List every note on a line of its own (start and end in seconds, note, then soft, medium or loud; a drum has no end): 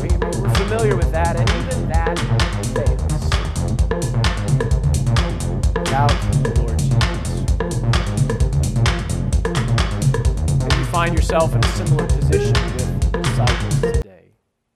0.10 0.16 F2 medium
0.10 kick loud
0.10 closed hi-hat medium
0.22 0.34 F3 medium
0.22 cross-stick medium
0.33 0.52 F1 medium
0.33 0.39 G#2 medium
0.33 open hi-hat loud
0.45 0.54 A#2 loud
0.56 0.62 F3 loud
0.56 kick loud
0.56 clap loud
0.56 closed hi-hat medium
0.68 0.80 G#2 loud
0.68 closed hi-hat soft
0.79 0.98 F1 medium
0.79 0.93 C3 medium
0.79 open hi-hat loud
0.91 0.97 G2 loud
0.91 cross-stick medium
0.91 closed hi-hat soft
1.02 1.09 C3 medium
1.02 kick loud
1.02 closed hi-hat medium
1.14 1.26 D#2 loud
1.14 closed hi-hat soft
1.25 1.44 F1 medium
1.25 1.32 G#2 medium
1.25 open hi-hat loud
1.37 1.46 A#2 loud
1.37 closed hi-hat soft
1.48 1.62 F3 loud
1.48 kick loud
1.48 clap loud
1.48 closed hi-hat medium
1.60 1.69 D#2 medium
1.60 closed hi-hat soft
1.71 1.91 F1 loud
1.71 1.85 F2 medium
1.71 open hi-hat loud
1.83 1.89 G2 medium
1.94 2.01 F2 medium
1.94 kick loud
1.94 closed hi-hat medium
2.06 2.19 F3 medium
2.06 cross-stick medium
2.17 2.37 F1 loud
2.17 2.24 G#2 medium
2.17 clap medium
2.17 open hi-hat medium
2.30 2.38 A#2 loud
2.40 2.47 F3 loud
2.40 kick loud
2.40 clap loud
2.40 closed hi-hat medium
2.53 2.65 G#2 loud
2.53 closed hi-hat soft
2.63 2.83 F1 medium
2.63 2.77 C3 medium
2.63 open hi-hat loud
2.76 2.82 G2 loud
2.76 cross-stick medium
2.76 closed hi-hat soft
2.86 2.93 C3 medium
2.86 kick loud
2.86 closed hi-hat medium
2.99 3.08 D#2 loud
2.99 closed hi-hat soft
3.09 3.29 F1 medium
3.09 3.16 D#3 loud
3.09 kick medium
3.09 open hi-hat loud
3.22 3.28 D#2 loud
3.22 closed hi-hat soft
3.33 3.43 F2 medium
3.33 kick loud
3.33 clap loud
3.33 closed hi-hat medium
3.45 3.49 D#2 loud
3.45 closed hi-hat soft
3.56 3.75 F1 medium
3.56 3.70 F2 loud
3.56 open hi-hat loud
3.68 3.74 A#2 medium
3.68 closed hi-hat soft
3.79 3.86 F2 medium
3.79 kick loud
3.79 closed hi-hat medium
3.91 4.03 F3 medium
3.91 cross-stick medium
4.02 4.21 F1 loud
4.02 4.09 G#2 medium
4.02 open hi-hat medium
4.14 4.23 A#2 loud
4.25 4.32 F3 loud
4.25 kick loud
4.25 clap loud
4.25 closed hi-hat medium
4.37 4.50 G#2 loud
4.37 closed hi-hat soft
4.48 4.68 F1 medium
4.48 4.62 C3 medium
4.48 open hi-hat loud
4.48 mid tom medium
4.60 4.66 G2 loud
4.60 cross-stick medium
4.60 closed hi-hat soft
4.71 4.78 C3 medium
4.71 kick loud
4.71 closed hi-hat medium
4.83 4.96 D#2 loud
4.83 closed hi-hat soft
4.83 mid tom medium
4.94 5.14 F1 medium
4.94 5.01 G#2 medium
4.94 open hi-hat loud
5.07 5.15 A#2 medium
5.07 closed hi-hat soft
5.17 5.31 F3 loud
5.17 kick loud
5.17 clap loud
5.17 closed hi-hat medium
5.30 5.38 D#2 loud
5.30 closed hi-hat soft
5.40 5.60 F1 loud
5.40 5.54 F2 medium
5.40 open hi-hat loud
5.53 5.59 G2 loud
5.63 5.70 F2 medium
5.63 kick loud
5.63 closed hi-hat medium
5.76 5.88 F3 medium
5.76 cross-stick medium
5.86 6.06 F1 loud
5.86 5.93 G#2 medium
5.86 clap medium
5.86 open hi-hat medium
5.99 6.08 A#2 loud
6.10 6.16 F3 loud
6.10 kick loud
6.10 clap loud
6.10 closed hi-hat medium
6.22 6.34 G#2 loud
6.22 closed hi-hat soft
6.33 6.52 F1 medium
6.33 6.47 C3 medium
6.33 open hi-hat loud
6.33 mid tom medium
6.45 6.51 G2 loud
6.45 cross-stick medium
6.45 closed hi-hat soft
6.56 6.63 C3 medium
6.56 kick loud
6.56 closed hi-hat medium
6.68 6.80 D#2 loud
6.68 closed hi-hat soft
6.79 6.98 F1 loud
6.79 6.86 G#2 medium
6.79 open hi-hat medium
6.79 mid tom medium
6.91 7.00 A#2 loud
6.91 closed hi-hat soft
7.02 7.16 F3 loud
7.02 kick loud
7.02 clap loud
7.02 closed hi-hat medium
7.14 7.23 D#2 loud
7.14 closed hi-hat soft
7.25 7.44 F1 loud
7.25 7.39 F2 medium
7.25 open hi-hat medium
7.37 7.43 G2 loud
7.37 closed hi-hat soft
7.48 7.55 F2 medium
7.48 kick loud
7.48 closed hi-hat medium
7.60 7.73 F3 medium
7.60 cross-stick medium
7.71 7.91 F1 loud
7.71 7.78 G#2 medium
7.71 open hi-hat medium
7.83 7.92 A#2 loud
7.94 8.01 F3 loud
7.94 kick loud
7.94 clap loud
7.94 closed hi-hat medium
8.07 8.19 G#2 loud
8.07 closed hi-hat medium
8.17 8.37 F1 medium
8.17 8.31 C3 medium
8.17 open hi-hat loud
8.17 mid tom medium
8.30 8.35 G2 medium
8.30 cross-stick medium
8.30 closed hi-hat medium
8.40 8.47 C3 medium
8.40 kick loud
8.40 closed hi-hat medium
8.53 8.65 D#2 loud
8.53 closed hi-hat soft
8.53 mid tom medium
8.63 8.83 F1 medium
8.63 8.70 G#2 medium
8.63 open hi-hat medium
8.76 8.85 A#2 loud
8.76 closed hi-hat soft
8.86 9.00 F3 loud
8.86 kick loud
8.86 clap loud
8.86 closed hi-hat medium
8.99 9.08 D#2 loud
8.99 closed hi-hat soft
9.10 9.29 F1 loud
9.10 9.23 F2 medium
9.10 open hi-hat medium
9.22 9.28 G2 loud
9.33 9.39 F2 medium
9.33 kick loud
9.33 closed hi-hat medium
9.45 9.57 F3 medium
9.45 cross-stick medium
9.45 closed hi-hat soft
9.56 9.75 F1 loud
9.56 9.62 G#2 medium
9.56 clap medium
9.56 open hi-hat medium
9.68 9.77 A#2 loud
9.68 closed hi-hat soft
9.79 9.86 F3 loud
9.79 kick loud
9.79 clap loud
9.79 closed hi-hat medium
9.91 10.03 G#2 loud
9.91 closed hi-hat medium
10.02 10.21 F1 medium
10.02 10.16 C3 medium
10.02 open hi-hat loud
10.02 mid tom medium
10.14 10.20 G2 loud
10.14 cross-stick medium
10.14 closed hi-hat medium
10.25 10.32 C3 medium
10.25 kick loud
10.25 closed hi-hat medium
10.37 10.46 D#2 loud
10.37 closed hi-hat soft
10.48 10.68 F1 medium
10.48 10.55 F2 medium
10.48 open hi-hat loud
10.48 mid tom medium
10.60 10.69 C3 loud
10.60 closed hi-hat soft
10.71 10.85 C3 loud
10.71 kick loud
10.71 clap loud
10.71 closed hi-hat medium
10.83 10.89 A#2 medium
10.83 closed hi-hat soft
10.94 11.14 F1 medium
10.94 10.98 F2 medium
10.94 open hi-hat medium
11.06 11.12 F3 loud
11.06 closed hi-hat soft
11.17 11.24 F2 medium
11.17 kick loud
11.17 closed hi-hat medium
11.29 11.42 F3 medium
11.29 cross-stick medium
11.40 11.60 F1 loud
11.40 11.47 G#2 medium
11.40 open hi-hat loud
11.53 11.61 A#2 loud
11.63 11.70 F3 loud
11.63 kick loud
11.63 clap loud
11.63 closed hi-hat medium
11.76 11.88 G#2 loud
11.76 closed hi-hat medium
11.86 12.06 F1 medium
11.86 11.93 C3 medium
11.86 open hi-hat loud
11.86 mid tom medium
11.99 12.05 F3 loud
11.99 cross-stick medium
11.99 closed hi-hat medium
12.09 12.16 C3 medium
12.09 kick loud
12.09 closed hi-hat medium
12.22 12.34 D#2 loud
12.22 closed hi-hat soft
12.22 mid tom medium
12.32 12.52 F1 loud
12.32 12.39 G#2 medium
12.32 12.97 G#4 medium
12.32 open hi-hat loud
12.45 12.54 A#2 loud
12.45 closed hi-hat soft
12.56 12.69 F3 loud
12.56 kick loud
12.56 clap loud
12.56 closed hi-hat medium
12.68 12.77 D#2 loud
12.68 closed hi-hat soft
12.79 12.98 F1 loud
12.79 12.93 F2 medium
12.79 open hi-hat loud
12.91 12.97 G2 loud
13.02 13.09 F2 medium
13.02 kick loud
13.02 closed hi-hat medium
13.14 13.26 F3 medium
13.14 cross-stick medium
13.25 13.44 F1 loud
13.25 13.32 G#2 medium
13.25 clap medium
13.25 open hi-hat loud
13.37 13.46 A#2 loud
13.48 13.55 F3 loud
13.48 kick loud
13.48 clap loud
13.48 closed hi-hat medium
13.60 13.73 G#2 loud
13.60 closed hi-hat medium
13.71 13.91 F1 medium
13.71 13.78 C3 medium
13.71 open hi-hat loud
13.71 mid tom medium
13.83 13.89 F3 loud
13.83 14.02 A#4 medium
13.83 cross-stick medium
13.83 closed hi-hat medium
13.94 14.01 C3 medium
13.94 kick loud
13.94 closed hi-hat medium